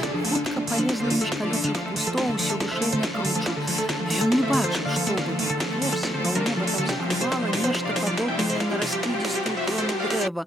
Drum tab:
HH |x-oxx-oxx-oxx-ox|x-oxx-oxx-oxx-ox|x-oxx-oxx-oxx-ox|x-oxx-oxx-oxx-ox|
SD |o---o---o---o---|o---o---o---o---|o---o---o---o---|o---o---o---o---|
T2 |----------------|----------------|----------------|----------------|
BD |o---o---o---o---|o---o---o---o---|o---o---o---o---|o---o---o---o---|

HH |x-oxx-oxx-oxx-ox|x-oxx-oxx-oxx-ox|
SD |o-o-o-o-o-o-o-o-|o-o-o-o-o-o-o-o-|
T2 |-o--o--o-----o--|-o--o-----o-----|
BD |o---o---o---o---|o---o---o---o---|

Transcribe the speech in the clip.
хутка полезла між калючых кустоў усё вышэй на кручу. Ён не бачыў, што было на версе, паўнеба там закрывала нешта падобнае на раскідзістую крону дрэва,